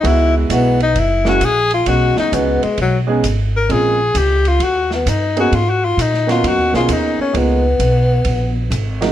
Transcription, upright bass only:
X:1
M:4/4
L:1/8
Q:"Swing" 1/4=132
K:Dbmix
V:1 name="Upright bass" clef=bass
D,,2 C,,2 G,,,2 B,,,2 | =B,,, z ^C,, z B,,,2 ^G,,,2 | B,,,2 D,,2 E,,2 =G,,2 | A,,2 B,,2 (3G,, E,, C,, E,, z |
D,,2 C,,2 B,,,2 A,,,2 |]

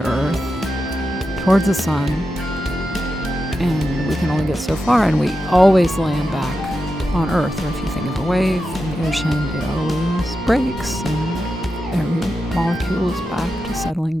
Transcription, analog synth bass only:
X:1
M:4/4
L:1/8
Q:1/4=103
K:Gdor
V:1 name="Analog synth bass" clef=bass
C,, C,, C,, C,, G,,, B,,, E,, F,,, | F,,, F,,, F,,, F,,, F,,, F,,, D,, A,,, | G,,, G,,, G,,, G,,, G,,, G,,, G,,, G,,, | G,,,2 G,,,2 G,,,2 G,,, A,,, |
B,,, B,,, B,,, B,,, B,,, B,,, B,,, B,,, | B,,,2 B,,,2 B,,,2 B,,, ^F,,, |]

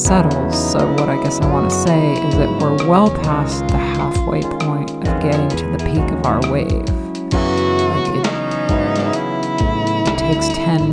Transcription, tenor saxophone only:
X:1
M:4/4
L:1/16
Q:"Swing 16ths" 1/4=66
K:E
V:1 name="Tenor saxophone"
z2 D E3 F2 E3 C3 D ^E- | ^E4- E z8 z3 | F4 D4 E8 |]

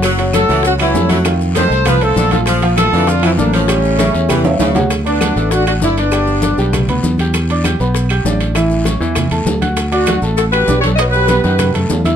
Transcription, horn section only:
X:1
M:4/4
L:1/8
Q:1/4=197
K:D
V:1 name="Horn section"
z2 [FA]2 [CF] [CE]2 [CE] | z2 [A=c]2 [=FB] [FA]2 [FA] | z2 [=FA]2 [DF] [=CE] [_B,D] [A,^C]- | [A,C]6 z2 |
z [B,D]3 [DF] [DF] [A,E] [B,D]- | [B,D]4- [B,D] z3 | z8 | z8 |
z [DF]2 z [FA] [GB]2 [Ac] | [B^d] [GB]2 [GB]2 z3 |]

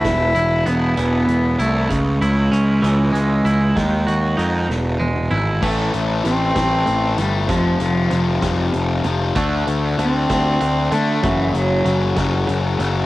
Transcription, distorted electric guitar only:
X:1
M:6/8
L:1/8
Q:3/8=64
K:Ephr
V:1 name="Distorted electric guitar" clef=bass
z6 | z6 | z6 | [A,,E,A,]2 [A,,E,A,] [A,,E,A,]2 [A,,E,A,] |
[F,,C,F,]2 [F,,C,F,] [F,,C,F,]2 [F,,C,F,] | [D,A,D]2 [D,A,D] [D,A,D]2 [D,A,D] | [^F,,^C,^F,]2 [F,,C,F,] [F,,C,F,]2 [F,,C,F,] |]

